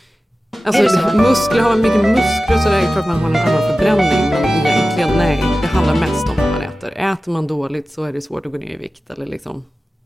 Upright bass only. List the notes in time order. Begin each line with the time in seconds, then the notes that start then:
1.18 G1
1.83 D2
2.48 D#2
3.13 A#1
3.79 D2
4.43 A1
5.08 G1
5.73 D2
6.38 G1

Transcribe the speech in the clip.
alltså muskler, har man mycket muskler så det är klart man har en annan förbränning. Men egentligen, nej, det handlar mest om vad man äter. Äter man dåligt så är det svårt att gå ner i vikt eller liksom